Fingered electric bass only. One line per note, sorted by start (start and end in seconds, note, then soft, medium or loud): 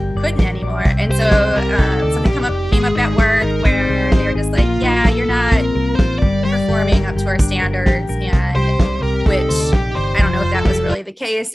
0.00 0.11 G1 medium
0.15 0.34 G1 medium
0.39 0.58 A1 medium
0.62 0.81 A#1 medium
0.85 1.05 C2 medium
1.09 1.28 C2 medium
1.32 1.51 C2 medium
1.56 1.75 C2 medium
1.79 1.98 C2 medium
2.03 2.22 D2 medium
2.26 2.45 A#1 medium
2.49 2.68 F1 medium
2.72 2.91 G#1 medium
2.96 3.15 G#1 medium
3.18 3.38 G#1 medium
3.42 3.61 G#1 medium
3.65 3.85 G#1 medium
3.89 4.08 C2 medium
4.12 4.31 G#1 medium
4.35 4.54 G#1 medium
4.59 4.78 A#1 loud
4.82 5.01 A#1 medium
5.05 5.24 A#1 medium
5.29 5.48 A#1 medium
5.51 5.71 A#1 medium
5.75 5.94 C2 medium
5.99 6.18 A1 medium
6.22 6.61 G1 medium
6.69 6.88 G1 medium
6.93 7.12 G1 medium
7.15 7.35 G1 medium
7.39 7.58 G1 medium
7.63 7.82 G1 medium
7.86 8.05 A1 medium
8.10 8.29 A#1 medium
8.33 8.52 C2 loud
8.55 8.75 C2 medium
8.80 8.99 C2 medium
9.03 9.22 C2 medium
9.26 9.45 C2 medium
9.50 9.69 D2 medium
9.73 9.92 A#1 medium
9.97 10.15 G1 medium
10.19 10.38 F1 medium
10.43 10.62 F1 medium
10.65 10.85 F1 loud
10.89 10.96 F1 medium